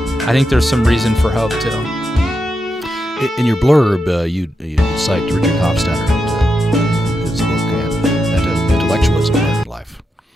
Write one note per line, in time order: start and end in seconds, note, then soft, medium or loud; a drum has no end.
0.00 0.84 D3 medium
0.00 0.78 A3 medium
0.00 1.82 C#4 medium
0.00 0.79 D4 medium
0.00 0.79 F#4 medium
0.00 0.86 A4 loud
0.00 0.79 C#5 medium
0.07 0.49 D2 medium
0.07 shaker medium
0.20 0.53 A3 medium
0.20 finger snap loud
0.20 shaker medium
0.39 shaker soft
0.53 1.14 D2 loud
0.53 1.50 A3 medium
0.72 shaker soft
0.84 2.24 D3 medium
0.84 2.09 A3 medium
0.84 2.09 D4 medium
0.84 2.10 F#4 medium
0.84 1.54 A4 loud
0.84 2.10 C#5 medium
0.84 kick loud
0.84 shaker medium
1.05 shaker medium
1.18 1.80 A1 medium
1.18 kick medium
1.18 shaker soft
1.37 shaker soft
1.51 2.74 A3 medium
1.51 1.83 F#4 medium
1.51 finger snap loud
1.51 shaker medium
1.71 shaker medium
1.83 2.24 C#4 medium
1.83 2.18 E4 medium
2.04 shaker soft
2.16 2.79 F#4 medium
2.16 kick loud
2.16 crash medium
2.84 3.16 E4 medium
3.16 4.09 A4 medium
4.77 5.26 A1 loud
4.77 6.08 A2 medium
4.77 5.08 A3 medium
4.77 5.08 C#4 medium
4.77 5.09 E4 medium
4.77 5.46 A4 medium
4.77 5.09 C#5 medium
4.77 5.09 G#5 medium
4.77 kick loud
4.77 crash medium
4.97 shaker medium
5.09 6.03 A3 medium
5.09 6.03 C#4 medium
5.09 7.06 C#4 medium
5.09 6.03 E4 medium
5.09 6.04 C#5 medium
5.09 6.04 G#5 medium
5.30 5.72 A1 medium
5.30 shaker medium
5.43 6.73 E3 medium
5.43 5.77 C#5 loud
5.43 snare loud
5.43 shaker medium
5.63 shaker soft
5.76 6.37 E2 medium
5.76 8.36 E4 medium
5.76 6.09 A4 medium
5.94 shaker medium
6.07 7.38 A2 medium
6.07 7.32 A3 medium
6.07 7.32 C#4 medium
6.07 7.32 E4 medium
6.07 6.74 G#4 medium
6.07 7.33 C#5 medium
6.07 7.32 G#5 medium
6.07 kick loud
6.07 shaker medium
6.28 shaker medium
6.41 7.02 A1 loud
6.41 kick medium
6.60 shaker soft
6.73 8.03 E3 medium
6.73 7.23 A4 medium
6.73 snare loud
6.73 shaker medium
6.93 shaker soft
7.06 7.36 E1 medium
7.06 7.71 C#4 medium
7.06 shaker medium
7.26 shaker soft
7.38 7.87 A1 loud
7.38 8.68 A2 medium
7.38 7.68 A3 medium
7.38 7.69 C#4 medium
7.38 7.70 E4 medium
7.38 8.07 A4 loud
7.38 7.70 C#5 medium
7.38 7.70 G#5 medium
7.38 shaker medium
7.58 shaker medium
7.70 8.63 A3 medium
7.70 8.64 C#4 medium
7.70 9.63 C#4 medium
7.70 8.64 E4 medium
7.70 8.64 C#5 medium
7.70 8.64 G#5 medium
7.91 8.33 A1 medium
7.91 shaker medium
8.04 9.33 E3 medium
8.04 8.38 C#5 loud
8.04 snare loud
8.04 shaker medium
8.24 shaker soft
8.36 8.98 E2 medium
8.36 9.63 E4 medium
8.36 8.70 A4 medium
8.36 shaker soft
8.56 shaker soft
8.68 9.63 A2 medium
8.68 9.63 A3 medium
8.68 9.63 C#4 medium
8.68 9.63 E4 medium
8.68 9.63 G#4 medium
8.68 9.35 G#4 medium
8.68 9.63 E5 medium
8.68 kick medium
8.68 shaker medium
8.89 shaker medium
9.01 9.63 A1 loud
9.01 9.63 G#3 medium
9.01 kick medium
9.01 shaker medium
9.21 shaker soft
9.34 9.63 E3 medium
9.34 9.63 G#4 medium
9.34 snare loud
9.34 shaker medium
9.54 shaker medium